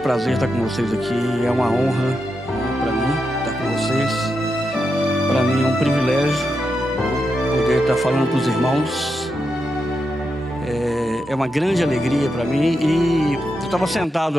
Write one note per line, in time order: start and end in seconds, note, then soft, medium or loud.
0.00 0.15 E1 medium
0.00 0.25 E1 medium
0.00 0.15 E2 medium
0.00 0.25 E2 medium
0.00 0.25 G3 medium
0.00 0.27 G3 medium
0.00 0.24 B3 medium
0.00 0.24 D4 soft
0.00 0.27 D4 medium
0.00 0.25 F#4 medium
0.00 0.28 F#4 medium
0.00 0.28 A4 medium
0.00 0.28 F#5 loud
0.00 0.28 F#5 medium
0.25 1.25 G1 medium
0.25 2.44 G1 medium
0.25 1.25 G2 medium
0.25 2.44 G2 medium
0.25 0.65 D4 medium
0.25 0.63 E4 medium
0.25 0.65 E4 medium
0.25 2.31 G4 medium
0.25 0.64 E5 loud
0.25 0.65 E5 medium
0.30 0.65 G4 medium
0.62 1.01 D4 medium
0.62 1.01 D5 medium
0.62 1.01 D5 loud
0.66 1.73 D4 medium
0.66 1.73 G4 medium
0.99 1.36 F4 loud
0.99 1.38 F4 medium
0.99 1.37 F5 medium
0.99 1.37 F5 loud
1.36 2.35 G1 medium
1.36 2.34 G2 loud
1.36 2.44 B3 medium
1.36 2.44 D4 medium
1.36 2.18 F4 loud
1.36 2.20 F4 medium
1.36 2.45 G4 medium
1.36 2.46 F5 medium
1.36 2.46 F5 loud
1.76 2.47 D4 medium
1.76 2.47 G4 medium
2.45 3.60 C2 medium
2.45 3.58 C3 medium
2.45 4.71 C3 medium
2.45 2.83 C4 loud
2.45 2.85 E4 medium
2.45 6.95 E4 loud
2.45 3.63 G4 loud
2.45 3.66 G4 loud
2.45 3.63 G5 loud
2.49 3.60 C2 medium
2.86 3.24 E4 loud
3.25 3.63 D4 loud
3.60 4.75 A1 medium
3.60 4.75 A2 medium
3.60 4.70 C4 medium
3.60 4.75 C4 medium
3.60 4.71 D4 medium
3.60 4.71 E4 medium
3.60 4.36 E5 loud
3.60 4.36 E6 loud
3.60 4.37 E6 loud
3.65 4.39 E5 loud
4.36 4.72 E5 medium
4.36 4.76 E5 loud
4.36 4.74 E6 loud
4.73 5.83 G1 medium
4.73 6.94 G1 medium
4.73 5.83 G2 loud
4.73 6.95 G2 medium
4.73 5.84 B3 loud
4.73 5.86 D4 medium
4.73 5.49 D5 loud
4.73 5.50 D5 loud
4.73 5.48 D6 loud
4.73 5.47 D6 loud
5.48 5.85 E5 loud
5.48 5.87 E5 loud
5.48 5.86 E6 loud
5.83 6.98 B1 loud
5.83 6.98 B2 loud
5.83 6.94 B3 medium
5.83 6.95 D4 medium
5.83 6.97 D4 loud
5.83 6.95 E4 medium
5.83 6.60 D5 loud
5.83 6.61 D5 loud
5.83 6.59 D6 loud
5.88 6.62 D6 loud
6.59 6.99 B4 medium
6.59 6.97 B4 loud
6.59 6.98 B5 loud
6.59 6.99 B5 loud
6.97 8.13 C2 medium
6.97 9.27 C2 medium
6.97 9.27 C3 medium
6.97 8.14 C3 medium
6.97 9.31 E4 loud
6.97 8.11 A4 loud
6.97 7.34 C5 loud
6.97 7.36 C5 loud
6.97 7.36 C6 loud
6.97 7.37 C6 loud
7.34 7.73 D5 loud
7.34 7.75 D5 loud
7.34 7.74 D6 loud
7.39 7.76 D6 loud
7.71 8.12 C5 loud
7.71 8.14 C5 loud
7.71 8.13 C6 medium
7.75 8.14 C6 loud
8.11 9.29 E2 medium
8.11 9.29 E3 medium
8.11 9.31 C4 medium
8.11 9.32 G4 medium
8.11 8.91 A4 loud
8.11 8.93 A4 loud
8.11 8.92 A5 loud
8.15 9.28 C4 medium
8.15 9.28 D4 medium
8.15 9.29 E4 medium
8.15 8.93 A5 loud
8.90 9.32 G4 medium
8.90 9.28 G4 medium
8.90 9.32 G5 medium
8.90 9.32 G5 loud
9.28 11.47 D2 medium
9.28 11.47 D3 medium
9.28 10.45 F#4 loud
9.28 10.48 F#4 medium
9.28 11.08 F#4 medium
9.28 10.47 F#5 medium
9.33 11.64 D2 medium
9.33 11.64 D3 medium
9.33 11.43 A3 medium
9.33 11.47 D4 medium
9.33 10.48 F#5 loud
10.50 11.64 A3 medium
10.50 11.64 D4 soft
10.50 11.65 A4 medium
10.50 10.90 A5 medium
10.88 11.30 B5 medium
11.28 11.68 A5 medium
11.66 12.63 E1 medium
11.66 12.63 E2 medium
11.66 13.90 E2 medium
11.66 12.39 D3 medium
11.66 11.85 D3 medium
11.66 12.04 G3 medium
11.66 12.45 D4 loud
11.66 12.40 D5 medium
11.66 12.41 D6 loud
11.87 12.06 E3 medium
11.87 12.18 E4 medium
12.05 12.25 G3 medium
12.05 12.37 B3 medium
12.25 12.44 E3 medium
12.25 12.55 E4 medium
12.43 12.63 D3 medium
12.43 12.82 E3 medium
12.43 12.74 G3 medium
12.43 12.81 E4 medium
12.43 12.82 E5 medium
12.43 12.82 E6 loud
12.63 12.82 E3 medium
12.63 12.93 B3 medium
12.79 13.75 B1 medium
12.79 13.75 B2 medium
12.79 12.99 G3 medium
12.79 13.11 G3 medium
12.79 13.18 F#4 medium
12.79 13.19 F#4 medium
12.79 13.18 F#5 medium
12.79 13.97 B5 medium
12.79 13.19 F#6 loud
12.98 13.18 E3 medium
12.98 13.29 E4 medium
13.18 13.37 D3 medium
13.18 13.49 G3 medium
13.18 13.37 G4 medium
13.18 13.37 G5 medium
13.18 13.38 G6 medium
13.23 13.40 G3 medium
13.36 13.56 E3 medium
13.36 13.67 E4 medium
13.36 13.58 A4 medium
13.36 13.56 A5 medium
13.36 13.57 A6 loud
13.40 13.58 A3 medium
13.55 13.75 G3 medium
13.55 13.87 G3 medium
13.55 13.76 G3 medium
13.55 13.78 G4 medium
13.55 13.74 G5 medium
13.55 13.76 G6 loud
13.74 13.92 E3 medium
13.74 13.94 B3 medium
13.74 13.94 E4 medium
13.74 13.95 B4 medium
13.74 13.93 B5 medium
13.74 13.94 B6 medium
13.93 14.04 A1 medium
13.93 14.04 A2 medium
13.93 14.04 E3 medium
13.93 14.04 A3 loud
13.93 14.04 A4 medium
13.93 14.04 A4 loud
13.93 14.04 A5 loud
13.93 14.04 A5 medium
13.93 14.04 A6 loud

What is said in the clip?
prazer estar com vocês aqui, é uma honra né, para mim estar com vocês. Para mim é um privilégio né, poder estar falando para os irmãos é, é uma grande alegria para mim. E eu estava sentado